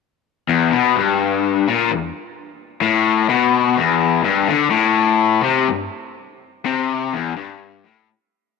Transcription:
0.49 0.72 E2 loud
0.72 0.96 B2 loud
0.96 1.66 G2 loud
1.68 1.91 A#2 loud
1.91 2.10 E2 medium
2.81 3.29 A2 loud
3.29 3.77 B2 loud
3.77 4.23 E2 loud
4.24 4.48 G2 loud
4.48 4.70 D3 loud
4.71 5.43 A2 loud
5.44 5.68 C3 loud
5.69 5.89 G2 medium
6.65 7.13 C3 loud
7.13 7.36 E2 loud
7.36 7.84 G2 medium
7.84 8.08 A2 loud

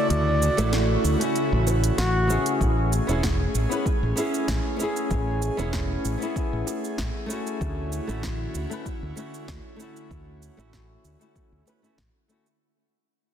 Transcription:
0.00 0.54 C#3 medium
0.00 2.56 C#3 medium
0.00 0.53 A3 medium
0.00 2.56 A3 medium
0.00 0.55 E4 medium
0.00 2.56 E4 medium
0.00 0.57 F#4 medium
0.00 2.56 F#4 medium
0.10 0.48 D2 loud
0.10 1.00 D5 loud
0.10 closed hi-hat soft
0.10 shaker soft
0.42 shaker medium
0.57 0.95 A1 medium
0.57 1.17 C#3 medium
0.57 1.16 A3 loud
0.57 1.17 E4 medium
0.57 1.18 F#4 loud
0.57 closed hi-hat medium
0.57 high bongo medium
0.57 shaker soft
0.73 snare medium
0.73 closed hi-hat soft
0.73 shaker soft
1.04 1.15 D2 medium
1.04 shaker medium
1.18 2.25 A3 medium
1.18 2.26 C#4 medium
1.18 closed hi-hat medium
1.22 2.27 E4 medium
1.22 2.27 F#4 medium
1.22 shaker soft
1.36 closed hi-hat soft
1.36 shaker soft
1.52 1.89 A1 medium
1.67 high bongo soft
1.67 shaker medium
1.84 closed hi-hat medium
1.84 shaker soft
1.98 2.36 A1 loud
1.98 2.57 F#4 loud
1.98 snare loud
1.98 closed hi-hat soft
1.98 shaker soft
2.28 2.91 B3 medium
2.28 2.92 C#4 medium
2.28 2.92 E4 medium
2.28 2.93 G#4 medium
2.28 shaker medium
2.46 closed hi-hat medium
2.46 shaker soft
2.61 2.99 A1 medium
2.61 12.57 A3 medium
2.61 7.57 C#4 medium
2.61 7.57 G#4 medium
2.61 kick loud
2.61 shaker soft
2.93 shaker medium
3.07 3.46 E1 medium
3.07 3.22 B3 medium
3.07 3.23 C#4 medium
3.07 3.23 E4 medium
3.07 3.24 G#4 medium
3.07 shaker soft
3.23 kick loud
3.23 snare loud
3.23 shaker soft
3.55 3.65 A1 medium
3.55 shaker medium
3.69 3.84 B3 medium
3.69 3.85 C#4 medium
3.69 3.85 E4 medium
3.69 3.86 B4 medium
3.69 shaker soft
3.86 kick loud
3.86 shaker soft
4.03 4.12 A1 medium
4.16 4.75 B3 medium
4.16 4.76 C#4 medium
4.16 4.76 E4 medium
4.16 4.77 G#4 medium
4.16 shaker medium
4.34 shaker soft
4.48 4.59 A1 medium
4.48 kick loud
4.48 snare loud
4.48 shaker soft
4.76 5.53 B3 medium
4.76 5.54 C#4 medium
4.76 shaker medium
4.81 5.55 E4 medium
4.81 5.56 G#4 medium
4.96 shaker soft
5.11 5.49 A1 medium
5.11 kick loud
5.11 shaker soft
5.42 shaker medium
5.57 5.96 E1 medium
5.57 6.16 B3 loud
5.57 6.17 C#4 medium
5.57 6.17 E4 medium
5.57 6.18 G#4 loud
5.57 shaker soft
5.73 kick loud
5.73 snare medium
5.73 shaker soft
6.05 6.15 A1 medium
6.05 shaker medium
6.18 7.25 B3 medium
6.18 7.26 C#4 medium
6.18 shaker soft
6.23 7.27 E4 medium
6.23 7.28 G#4 medium
6.36 kick loud
6.36 shaker soft
6.53 6.62 A1 medium
6.67 high bongo soft
6.67 shaker medium
6.84 shaker soft
6.98 7.09 A1 medium
6.98 kick loud
6.98 snare medium
6.98 shaker soft
7.26 8.03 A3 medium
7.26 8.04 C#4 medium
7.26 shaker medium
7.30 8.05 E4 medium
7.30 8.06 F#4 medium
7.47 shaker soft
7.61 7.99 D2 medium
7.61 12.57 D3 medium
7.61 12.57 C#4 medium
7.61 12.57 E4 medium
7.61 12.57 F#4 medium
7.61 kick loud
7.61 shaker soft
7.92 shaker medium
8.07 8.46 A1 medium
8.07 8.22 A3 medium
8.07 8.23 C#4 medium
8.07 8.23 E4 medium
8.07 8.24 F#4 medium
8.07 shaker soft
8.23 kick loud
8.23 snare medium
8.23 shaker soft
8.55 8.65 D2 medium
8.55 shaker medium
8.70 8.85 A3 medium
8.70 8.85 C#4 medium
8.70 8.86 E4 medium
8.70 8.86 B4 medium
8.70 shaker soft
8.86 kick medium
8.86 shaker soft
9.03 9.12 D2 medium
9.16 9.75 A3 medium
9.16 9.76 C#4 medium
9.16 9.76 E4 medium
9.16 9.77 F#4 medium
9.16 shaker medium
9.34 shaker soft
9.48 9.59 D2 medium
9.48 kick loud
9.48 snare medium
9.48 shaker soft
9.76 10.53 A3 medium
9.76 10.54 C#4 medium
9.76 shaker medium
9.81 10.55 E4 medium
9.81 10.56 F#4 medium
9.96 shaker soft
10.11 10.48 D2 medium
10.11 kick medium
10.11 shaker soft
10.43 shaker medium
10.57 10.96 A1 medium
10.57 11.16 A3 medium
10.57 11.17 C#4 medium
10.57 11.17 E4 medium
10.57 11.18 F#4 loud
10.57 shaker soft
10.73 kick medium
10.73 snare medium
10.73 shaker soft
11.05 11.15 D2 medium
11.05 shaker medium
11.19 11.63 A3 medium
11.19 11.64 C#4 medium
11.19 11.64 E4 medium
11.19 11.65 F#4 medium
11.19 shaker soft
11.36 kick medium
11.36 shaker soft
11.52 11.61 D2 medium
11.66 11.79 A3 medium
11.66 11.79 C#4 medium
11.66 11.80 E4 medium
11.66 11.81 B4 medium
11.66 high bongo soft
11.66 shaker medium
11.82 11.97 A3 medium
11.82 11.97 C#4 medium
11.82 11.98 E4 medium
11.82 11.99 F#4 medium
11.82 shaker soft
11.98 12.09 A1 medium
11.98 kick loud
11.98 snare medium
11.98 shaker soft
12.28 12.45 A3 medium
12.28 12.46 C#4 medium
12.28 12.46 E4 medium
12.28 12.47 F#4 medium
12.28 shaker medium
12.46 shaker soft

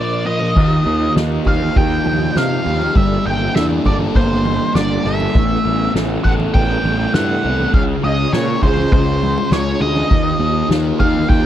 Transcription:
0.00 0.24 A#2 medium
0.00 0.25 F3 medium
0.00 0.26 A#3 loud
0.00 0.53 D4 medium
0.00 0.53 A#4 medium
0.00 0.52 C5 medium
0.00 0.24 D5 medium
0.25 0.54 A#2 medium
0.25 0.42 F3 medium
0.25 0.39 A#3 medium
0.25 1.12 D#5 loud
0.40 0.55 F3 soft
0.40 0.54 A#3 medium
0.56 0.78 D#2 medium
0.56 2.06 D#3 medium
0.56 2.94 D#4 medium
0.56 2.94 F4 medium
0.56 5.32 G4 medium
0.56 kick loud
0.56 crash loud
0.86 1.07 D#2 medium
0.86 1.76 A#3 medium
0.86 ride medium
1.16 1.37 D#2 medium
1.16 2.36 D#4 medium
1.16 snare loud
1.16 ride medium
1.45 1.68 D#2 medium
1.45 2.66 G4 medium
1.45 1.77 F5 loud
1.45 kick medium
1.45 ride medium
1.45 low conga medium
1.60 high conga medium
1.76 1.98 D#2 medium
1.76 2.96 A#3 medium
1.76 2.37 G5 loud
1.76 kick loud
1.76 ride loud
2.05 2.28 D#2 medium
2.05 2.95 F3 medium
2.05 ride medium
2.05 high conga medium
2.36 2.57 C3 loud
2.36 2.97 D#4 medium
2.36 2.96 F5 loud
2.36 snare loud
2.36 ride loud
2.36 high conga medium
2.66 2.88 D#2 medium
2.66 2.96 G4 medium
2.66 ride medium
2.66 low conga medium
2.82 high conga medium
2.95 3.17 G1 medium
2.95 4.46 G3 medium
2.95 5.33 A#3 medium
2.95 7.70 A4 medium
2.95 3.26 E5 loud
2.95 kick loud
2.95 ride loud
3.25 3.47 G1 medium
3.25 4.15 A#3 medium
3.25 3.55 G5 loud
3.25 ride medium
3.55 3.77 E2 medium
3.55 4.75 D4 medium
3.55 3.64 E5 medium
3.55 snare loud
3.55 ride medium
3.85 4.07 G1 medium
3.85 5.05 A4 medium
3.85 3.94 D5 medium
3.85 kick medium
3.85 ride medium
3.85 low conga medium
4.00 high conga medium
4.15 4.58 G1 medium
4.15 5.35 A#3 medium
4.15 4.72 C5 medium
4.15 kick loud
4.15 ride medium
4.45 5.35 G3 medium
4.45 ride medium
4.45 high conga medium
4.75 4.97 G1 medium
4.75 5.36 D4 medium
4.75 5.06 D5 medium
4.75 snare loud
4.75 ride loud
4.75 high conga medium
5.05 5.27 G1 medium
5.05 5.36 A4 medium
5.05 5.91 E5 medium
5.05 snare soft
5.05 ride medium
5.05 low conga medium
5.20 high conga medium
5.35 5.57 A1 loud
5.35 6.84 A3 medium
5.35 7.71 B3 medium
5.35 7.71 E4 medium
5.35 kick loud
5.35 ride loud
5.65 5.87 A1 medium
5.65 6.54 B3 medium
5.65 ride medium
5.94 6.16 A1 medium
5.94 7.13 E4 medium
5.94 snare loud
5.94 ride loud
6.24 6.46 A1 medium
6.24 7.43 A4 medium
6.24 6.32 F#5 loud
6.24 kick medium
6.24 ride medium
6.40 high conga medium
6.54 6.76 A1 medium
6.54 7.74 B3 medium
6.54 7.14 G5 loud
6.54 kick loud
6.54 ride loud
6.84 7.05 A1 medium
6.84 7.74 A3 medium
6.84 ride medium
6.84 high conga medium
7.14 7.35 G2 medium
7.14 7.74 E4 medium
7.14 7.70 F#5 medium
7.14 snare loud
7.14 ride loud
7.14 high conga medium
7.44 7.66 C2 medium
7.44 7.74 A4 medium
7.44 ride medium
7.44 low conga medium
7.60 high conga medium
7.73 7.95 C#2 loud
7.73 9.22 C#3 medium
7.73 10.09 C#4 medium
7.73 11.45 F4 medium
7.73 10.09 G#4 medium
7.73 7.82 F5 loud
7.73 kick loud
7.73 ride loud
8.03 8.25 C#2 medium
8.03 8.91 C#4 medium
8.03 8.31 D#5 medium
8.03 ride medium
8.33 8.55 A#2 medium
8.33 9.50 F4 medium
8.33 8.62 C#5 medium
8.33 snare loud
8.33 ride medium
8.62 8.84 C#2 medium
8.62 9.79 G#4 medium
8.62 8.92 C5 medium
8.62 kick medium
8.62 ride medium
8.62 low conga medium
8.77 high conga medium
8.92 9.35 C#2 medium
8.92 10.11 C#4 medium
8.92 9.48 C5 medium
8.92 kick loud
8.92 ride loud
9.22 10.11 G#3 medium
9.22 ride medium
9.22 high conga medium
9.38 low conga medium
9.51 9.73 C#2 medium
9.51 10.11 F4 medium
9.51 9.81 C#5 medium
9.51 snare loud
9.51 ride loud
9.51 high conga medium
9.80 10.02 D2 medium
9.80 10.11 G#4 medium
9.80 10.67 D#5 medium
9.80 ride medium
9.80 low conga medium
9.96 high conga medium
10.10 10.32 D#2 medium
10.10 11.45 D#3 medium
10.10 11.45 D#4 medium
10.10 11.45 G4 medium
10.10 kick loud
10.10 ride medium
10.39 10.61 D#2 medium
10.39 11.28 A#3 medium
10.39 ride medium
10.69 10.91 D#2 medium
10.69 11.45 D#4 medium
10.69 snare loud
10.69 ride medium
11.00 11.22 D#2 medium
11.00 11.45 G4 medium
11.00 11.28 F5 loud
11.00 kick medium
11.00 ride medium
11.00 low conga medium
11.14 high conga medium
11.29 11.45 D#2 medium
11.29 11.45 A#3 medium
11.29 11.45 G5 loud
11.29 kick loud
11.29 ride loud

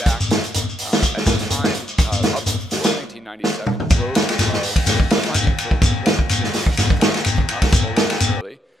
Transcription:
0.06 kick medium
0.06 closed hi-hat medium
0.06 shekere medium
0.20 shekere medium
0.30 snare medium
0.30 closed hi-hat medium
0.44 closed hi-hat soft
0.44 shekere soft
0.54 closed hi-hat medium
0.54 shekere medium
0.69 shekere soft
0.78 open hi-hat medium
0.78 shekere soft
0.92 snare medium
0.92 shekere medium
1.03 kick medium
1.03 closed hi-hat medium
1.03 shekere medium
1.17 snare soft
1.26 kick medium
1.26 snare medium
1.26 closed hi-hat medium
1.26 shekere medium
1.40 snare soft
1.40 closed hi-hat soft
1.50 closed hi-hat medium
1.50 shekere medium
1.64 snare medium
1.74 closed hi-hat medium
1.74 shekere soft
1.88 shekere medium
1.98 kick loud
1.98 closed hi-hat medium
1.98 shekere medium
2.12 shekere medium
2.23 snare medium
2.23 closed hi-hat soft
2.36 closed hi-hat soft
2.36 shekere soft
2.46 closed hi-hat medium
2.46 shekere medium
2.60 shekere soft
2.70 snare soft
2.70 open hi-hat medium
2.70 shekere soft
2.84 snare medium
2.84 closed hi-hat soft
2.84 shekere medium
3.44 snare soft
3.67 mid tom medium
3.80 floor tom medium
3.90 kick loud
3.90 ride bell medium
3.90 shekere medium
4.15 snare medium
4.15 ride bell medium
4.15 shekere soft
4.29 snare soft
4.29 ride bell medium
4.39 snare soft
4.39 ride bell medium
4.39 shekere medium
4.53 snare soft
4.63 open hi-hat medium
4.63 shekere soft
4.76 kick medium
4.76 ride bell medium
4.86 snare soft
4.86 ride bell medium
4.86 shekere loud
5.00 kick medium
5.10 snare medium
5.10 ride bell soft
5.10 shekere soft
5.23 snare soft
5.23 ride bell soft
5.34 ride bell medium
5.34 shekere medium
5.47 kick medium
5.58 ride bell medium
5.58 shekere soft
5.71 kick medium
5.82 kick loud
5.82 ride bell medium
5.82 shekere medium
6.06 snare medium
6.06 ride bell soft
6.06 shekere soft
6.19 kick medium
6.29 ride bell soft
6.29 shekere medium
6.44 snare soft
6.53 snare soft
6.53 open hi-hat medium
6.53 shekere soft
6.66 kick medium
6.77 snare soft
6.77 ride bell medium
6.77 shekere loud
6.90 kick medium
7.01 snare medium
7.01 ride bell medium
7.01 shekere soft
7.14 snare soft
7.14 ride bell soft
7.24 ride bell medium
7.24 shekere medium
7.38 kick medium
7.48 ride bell medium
7.48 shekere soft
7.62 kick medium
7.62 snare soft
7.62 ride bell medium
7.72 kick loud
7.72 ride bell medium
7.72 shekere medium
7.96 snare medium
7.96 ride bell soft
7.96 shekere soft
8.10 snare soft
8.10 ride bell medium
8.20 ride bell medium
8.20 shekere loud

